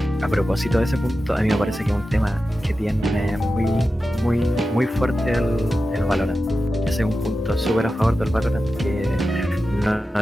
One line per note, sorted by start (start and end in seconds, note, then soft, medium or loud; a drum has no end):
0.00 0.27 C#2 medium
0.00 0.68 F3 medium
0.00 0.68 A#3 soft
0.00 0.30 C#4 medium
0.00 0.69 D#4 medium
0.00 0.29 A#4 medium
0.20 closed hi-hat soft
0.34 0.66 A#1 medium
0.34 closed hi-hat soft
0.58 closed hi-hat soft
0.71 1.83 C2 medium
0.71 2.98 E3 soft
0.71 2.99 A3 soft
0.71 2.99 D4 medium
0.71 kick medium
0.71 closed hi-hat medium
0.96 closed hi-hat soft
1.10 closed hi-hat medium
1.36 closed hi-hat soft
1.49 1.74 C4 medium
1.49 1.75 E4 medium
1.49 1.75 A4 medium
1.49 snare loud
1.49 closed hi-hat medium
1.74 closed hi-hat soft
1.86 muted fingered electric bass stroke soft
1.86 kick medium
1.86 closed hi-hat medium
2.11 2.23 C2 medium
2.11 kick medium
2.11 closed hi-hat soft
2.26 2.58 A1 medium
2.26 closed hi-hat medium
2.52 closed hi-hat soft
2.64 kick medium
2.64 closed hi-hat medium
2.89 3.01 G1 medium
2.89 closed hi-hat soft
3.02 3.28 F1 medium
3.02 3.58 G3 medium
3.02 3.58 A3 soft
3.02 3.14 D4 medium
3.02 3.58 D#4 medium
3.02 3.15 F#4 medium
3.02 3.29 A4 medium
3.02 snare medium
3.02 closed hi-hat medium
3.14 3.28 D#4 medium
3.14 3.29 G4 medium
3.28 3.39 G1 medium
3.28 closed hi-hat soft
3.40 3.74 F1 medium
3.40 3.64 B4 medium
3.40 3.66 G5 medium
3.40 closed hi-hat soft
3.64 3.84 G#4 medium
3.64 3.82 E5 medium
3.64 closed hi-hat soft
3.79 4.44 E1 medium
3.79 kick medium
3.79 closed hi-hat medium
4.03 4.41 F4 medium
4.03 4.43 D5 medium
4.03 closed hi-hat soft
4.18 closed hi-hat medium
4.42 4.56 D4 medium
4.42 4.55 B4 medium
4.42 kick medium
4.42 closed hi-hat soft
4.55 4.82 B3 medium
4.55 4.83 D4 medium
4.55 4.80 G#4 medium
4.55 4.83 G#4 medium
4.55 4.81 D5 medium
4.55 snare loud
4.55 closed hi-hat soft
4.80 4.95 D4 medium
4.80 5.20 B4 medium
4.80 closed hi-hat soft
4.95 5.28 B1 medium
4.95 6.06 G#3 soft
4.95 6.06 B3 soft
4.95 5.72 D4 medium
4.95 closed hi-hat medium
5.18 5.33 G#4 medium
5.18 5.33 E5 medium
5.18 closed hi-hat soft
5.32 5.66 G#1 medium
5.32 5.70 G#4 medium
5.32 5.72 D5 medium
5.32 closed hi-hat medium
5.59 closed hi-hat soft
5.71 6.11 D4 medium
5.71 6.50 B4 medium
5.71 kick medium
5.71 closed hi-hat medium
5.96 6.11 F1 medium
5.96 closed hi-hat soft
6.11 6.43 E1 medium
6.11 6.66 G#3 soft
6.11 6.66 B3 soft
6.11 6.66 D4 medium
6.11 snare medium
6.11 closed hi-hat medium
6.35 closed hi-hat soft
6.47 6.87 G#1 medium
6.47 6.72 G#4 medium
6.47 6.73 E5 medium
6.47 closed hi-hat soft
6.72 7.10 G4 medium
6.72 7.12 D5 medium
6.72 closed hi-hat soft
6.87 7.52 A1 medium
6.87 8.78 G3 medium
6.87 7.51 C4 medium
6.87 9.14 B4 soft
6.87 kick medium
6.87 closed hi-hat medium
7.11 7.49 E4 medium
7.11 7.51 C5 medium
7.11 closed hi-hat soft
7.25 closed hi-hat medium
7.50 7.64 C4 medium
7.50 7.62 A4 medium
7.50 kick medium
7.50 closed hi-hat soft
7.63 7.76 B3 medium
7.63 8.38 C4 medium
7.63 7.91 G4 medium
7.63 8.37 A4 medium
7.63 7.91 B4 medium
7.63 snare loud
7.63 closed hi-hat medium
7.76 7.90 C4 medium
7.89 closed hi-hat soft
8.02 8.35 A1 medium
8.02 kick medium
8.02 closed hi-hat medium
8.26 kick medium
8.26 closed hi-hat medium
8.40 8.74 C2 medium
8.40 9.53 E4 medium
8.40 9.52 C5 medium
8.40 closed hi-hat medium
8.66 closed hi-hat soft
8.80 9.14 G3 soft
8.80 9.14 A3 soft
8.80 9.14 C4 soft
8.80 muted fingered electric bass stroke soft
8.80 kick medium
8.80 closed hi-hat medium
9.04 9.16 B1 medium
9.04 closed hi-hat soft
9.19 9.39 D#2 medium
9.19 9.44 F#3 medium
9.19 9.86 F#3 soft
9.19 9.86 C#4 soft
9.19 9.44 C#4 medium
9.19 9.86 F4 medium
9.19 9.45 F4 medium
9.19 snare medium
9.19 closed hi-hat medium
9.43 9.54 F2 medium
9.43 closed hi-hat soft
9.57 9.81 A#1 medium
9.57 closed hi-hat soft
9.81 9.86 C2 medium
9.81 closed hi-hat soft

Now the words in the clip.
a propósito de ese punto, a mí me parece que es un tema que tiene muy, muy, muy fuerte el, el Valorant. Ese es un punto súper a favor del Valorant que no